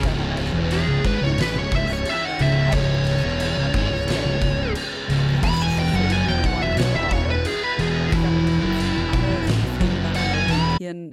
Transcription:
0.03 C#1 C#2 C#3 G#3 C#4, kick, crash
0.37 crash
0.54 E1 E2
0.71 G#4, crash
0.88 C#1 C#2
1.04 G#1 G#2 B4, kick, crash
1.21 C#1 C#2 C#5
1.38 A1 A2 B4, snare, crash
1.55 C#1 C#2
1.59 C#5
1.71 C#1 C#2, kick, crash
1.76 E5
1.93 C#5
2.05 E5, crash
2.25 F#5
2.39 C#1 C#2 E5, crash
2.72 C#1 C#2 B3 C#5, kick, crash
3.06 crash
3.23 E1 E2
3.40 crash
3.57 C#1 C#2
3.74 G#1 G#2, kick, crash
3.91 C#1 C#2
4.07 A1 A2, snare, crash
4.24 C#1 C#2
4.41 C#1 C#2, kick, crash
4.75 crash
5.08 C#1 C#2, crash
5.42 E1 E2 E3 F#4 B5, kick, crash
5.62 G#5
5.77 G5, crash
5.93 F#1 F#2 F#5
6.10 G#5, crash
6.27 E1 E2 G5
6.44 B1 B2 F#5, kick, crash
6.61 E1 E2 E5
6.77 B1 B2 C#5, snare, crash
6.95 E1 E2 E5
7.11 E1 E2 C#5, kick, crash
7.30 B4
7.45 G#4, crash
7.63 B4
7.78 E1 E2 G#4, crash
8.12 E1 E2 E4, kick, crash
8.47 crash
8.63 F#1 F#2
8.80 crash
8.96 E1 E2
9.13 B1 B2, kick, crash
9.30 E1 E2
9.46 A1 A2, snare, crash
9.62 B1 B2
9.81 F#1 F#2, kick, crash
10.14 F#5, crash
10.33 G#5
10.47 E1 E2, snare, crash
10.51 B5

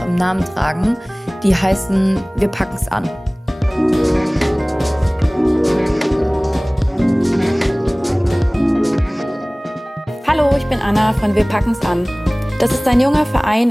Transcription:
Already playing: A#1 A#2 A#3 F4 G#4 C5 D#5
0.17 F1 A#4, closed hi-hat
0.38 F2 A#3 F4 G4 G#4 D#5, snare, closed hi-hat
0.61 A#2 A#3 F4 G#4 D#5, kick, closed hi-hat
0.65 G#4
0.82 F2 A#3 F4 G#4 D#5, kick, snare, closed hi-hat
0.87 A#4
0.94 closed hi-hat
1.05 A#2 G4, closed hi-hat
1.27 F2 A#3 F4 G#4 D#5, snare, closed hi-hat
1.50 B1 A#4, kick, closed hi-hat
1.72 A#1 A#2 A#3 F4 G#4 D#5, kick, snare, closed hi-hat
1.93 A#1 C5, closed hi-hat
2.05 closed hi-hat
2.15 F2 A#3 F4 G#4 A#4 D#5, snare, closed hi-hat
2.38 A#2 A#3 F4 G#4 D#5, kick, closed hi-hat
2.60 A#3 F4 G#4 D#5, kick, snare, closed hi-hat
2.71 A#2, closed hi-hat
2.82 A#2, kick, closed hi-hat
2.92 A#1
3.03 A#3 F4 G#4 D#5, muted upright bass stroke, snare, closed hi-hat
3.15 A#1
3.26 A#2, kick, closed hi-hat
3.47 D#2 D#3 A#3 D#4 G4 D5, kick, snare, closed hi-hat, tambourine
3.64 D5
3.70 D2 D#5, closed hi-hat, tambourine
3.92 A#1 A#3 D#4 G4 A#4 D5, snare, clap, closed hi-hat, tambourine
4.14 D#3 A#3 D#4 G4 D5, kick, closed hi-hat, tambourine
4.36 A#1 A#3 D#4 G4 D5, kick, snare, closed hi-hat, tambourine
4.58 D#3 C5, closed hi-hat, tambourine
4.79 A#2 A#3 D#4 G4 A#4 D5, snare, clap, closed hi-hat, tambourine
5.02 E2 A#4, kick, closed hi-hat, tambourine
5.23 D#2 D#3 A#3 D#4 G4 D5, kick, snare, closed hi-hat, tambourine
5.45 D2, closed hi-hat, tambourine
5.57 closed hi-hat
5.67 A#1 A#3 D#4 G4 A#4 D5, snare, clap, closed hi-hat, tambourine
5.89 D#3 A#3 D#4 G4 A#4, kick, closed hi-hat, tambourine
6.00 snare
6.11 A#1 A#3 D#4 G4 D5, kick, snare, closed hi-hat
6.33 D#3 A#5, closed hi-hat, tambourine
6.45 G5
6.53 C2 G4 A#4 D5 G5, snare, clap, closed hi-hat, tambourine
6.77 B1 A#5, kick, closed hi-hat, tambourine
6.98 A#1 A#2 A#3 F4 G#4 C5 D#5, kick, snare, closed hi-hat, tambourine
7.21 F1, closed hi-hat, tambourine
7.25 A#4
7.33 closed hi-hat
7.42 F2 A#3 F4 G#4 A#4 D#5, snare, clap, closed hi-hat, tambourine
7.48 G4
7.64 A#2 A#3 F4 G#4 D#5, kick, closed hi-hat, tambourine
7.70 G#4
7.86 F2 A#3 F4 G#4 D5, kick, snare, closed hi-hat, tambourine
7.98 closed hi-hat
8.09 A#2, closed hi-hat
8.30 F2 A#3 F4 G#4 A#4 C5 D#5, snare, clap, closed hi-hat, tambourine
8.54 B1 D#5, kick, closed hi-hat, tambourine
8.75 A#2 A#3 F4 G#4 D#5
9.19 A#3 F4 G#4 A#4 D#5
9.41 A#3 F4 G#4 D#5
9.64 A#3 F4 G#4 D#5, snare
9.76 snare
9.86 G5
9.97 high tom
10.07 A#3 F4 G#4 A#4 D#5 F5, mid tom
10.29 C4 C5 A#5, floor tom
10.40 floor tom
10.51 F1 F4 G#4 C5, kick, snare, crash, tambourine
10.74 G#3 G#4, closed hi-hat, tambourine
10.83 G#1
10.94 C2 A#3 F4 G#4 A#4 C5 F5, snare, clap, closed hi-hat, tambourine
11.17 F2 C4 C5, kick, closed hi-hat, tambourine
11.30 C4 C5, snare
11.39 G2 A#3 D#4 G4 A#4, kick, snare, closed hi-hat, tambourine
11.61 A#1, kick, closed hi-hat
11.82 A#1 D#4 G4 A#4 C5 D#5, snare, clap, closed hi-hat, tambourine
12.05 A1 D#4 D#5, closed hi-hat, tambourine
12.26 G#1 G#2 D#4 G#4 C5, kick, snare, closed hi-hat, tambourine
12.31 D5
12.49 C4 C5, closed hi-hat, tambourine
12.60 C2
12.70 D#2 D#4 G#4 C5, snare, clap, closed hi-hat, tambourine
12.92 G#2, kick, closed hi-hat, tambourine
13.14 G#2 D#4 G#4 C5, kick, snare, closed hi-hat, tambourine
13.36 D#2, kick, closed hi-hat

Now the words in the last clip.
im Namen tragen. Die heißen Wir packen's an. Hallo, ich bin Anna von Wir packen's an. Das ist ein junger Verein,